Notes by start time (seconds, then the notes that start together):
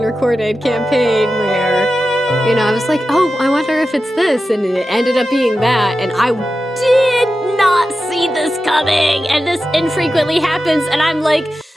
Already playing: G2 D3 F#4 A4 B4 C5 D5 E5 F#5 G5 B5
0.63 A4 B4 D5 F#5 A5
1.04 G4 C5 E5 G5
1.48 F#4 B4 D5 F#5
2.01 G4 B4 D5
2.28 C3 A4 C5 E5
3.11 G3 C5
3.95 A4
4.37 G4
4.77 C5
5.55 B2 F#4 A4 B4 D#5 F#5
6.36 F#3 G#4 C#5 F5 G#5
6.41 B4
6.91 A4 D#5 F#5 A5
7.16 B4 F5 G#5 B5
7.20 G#4
7.58 G#4 C#5 F5 G#5
7.98 F#4 A4 D#5 F#5 A5
8.18 B4 F5 G#5 B5
8.39 F#4 B4 D#5 F#5
8.80 G2 G4 C5 E5 G5
9.22 A4
9.60 D3 G4 B4 C5 E5 G5
10.41 B4
11.24 A4